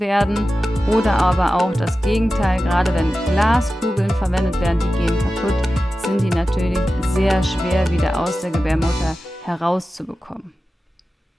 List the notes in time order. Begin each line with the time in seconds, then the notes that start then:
0.20 A1 E3 A3 C#4 E4 A4, kick, shaker
0.36 G4 B4, high agogo, shaker
0.48 A4 C#5, shaker
0.63 A3 C#4 E4 A4, finger snap, cross-stick, high agogo, shaker
0.76 kick, shaker
0.92 F#4 A4 B4, high agogo, shaker
1.04 B1 A3 C#4 E4 G4 A4 B4 C#5, shaker
1.19 finger snap, cross-stick, shaker
1.32 A4 C#5, kick, high agogo, shaker
1.47 shaker
1.59 A3 C#4 E4 F#4 A4 B4, finger snap, cross-stick, high agogo, shaker
1.75 mid tom, shaker
1.87 finger snap, kick, cross-stick, high agogo, low woodblock, shaker
2.03 A1 F#4 A4 B4, shaker
2.15 A3 C#4 E4 A4, shaker
2.30 F#1 A4 C#5, high agogo, shaker
2.43 B1 F#3 B3 D4 F#4 B4, kick, shaker
2.58 high agogo, shaker
2.71 B4 D5, shaker
2.86 B3 D4 F#4 G4 B4 D5, finger snap, cross-stick, high agogo, shaker
2.98 F#4 A4, kick, shaker
3.14 E5, high agogo, shaker
3.26 D2 B3 D4 F#4 G4 B4 D5, shaker
3.41 G4 B4, finger snap, cross-stick, shaker
3.54 D5, kick, high agogo, shaker
3.70 F#4 A4, shaker
3.82 G4 B4, high agogo, shaker
3.97 mid tom, shaker
4.09 B4 D5, kick, high agogo, low woodblock, shaker
4.25 B1, shaker
4.37 B3 D4 F#4 G4 B4 D5, finger snap, cross-stick, shaker
4.53 E1 F#4 A4, high agogo, shaker
4.65 A1 A3 C#4 E4 A4 C#5, kick, shaker
4.80 G4 B4, high agogo, shaker
4.93 A4 C#5, shaker
5.08 A3 C#4 E4 A4, finger snap, cross-stick, high agogo, shaker
5.20 kick, shaker
5.36 F#4 A4 B4, high agogo, shaker
5.48 B1 A3 C#4 E4 G4 A4 B4 C#5, shaker
5.63 finger snap, cross-stick, shaker
5.76 A4 C#5, kick, high agogo, shaker
5.92 shaker
6.04 A3 C#4 E4 F#4 A4 B4, finger snap, cross-stick, high agogo, shaker
6.19 mid tom, shaker
6.31 finger snap, kick, cross-stick, high agogo, low woodblock, shaker
6.47 A1 F#4 A4 B4, shaker
6.59 A3 C#4 E4 A4, shaker
6.75 F#1 A4 C#5, high agogo, shaker
6.87 B1 F#3 B3 D4 F#4 B4, kick, shaker
7.03 high agogo, shaker
7.15 B4 D5, shaker
7.30 B3 D4 F#4 G4 B4 D5, finger snap, cross-stick, high agogo, shaker
7.42 F#4 A4, kick, shaker
7.58 E5, high agogo, shaker
7.70 D2 B3 D4 F#4 G4 B4 D5, shaker
7.86 G4 B4, finger snap, cross-stick, shaker
7.99 D5, kick, high agogo, shaker
8.14 F#4 A4, shaker
8.26 G4 B4, open hi-hat, high agogo, shaker
8.42 shaker
8.54 B4 D5, kick, high tom, high agogo, low woodblock, shaker
8.69 B1, mid tom, shaker
8.82 B1 F#3 B3 D4 F#4 B4, kick, crash, high agogo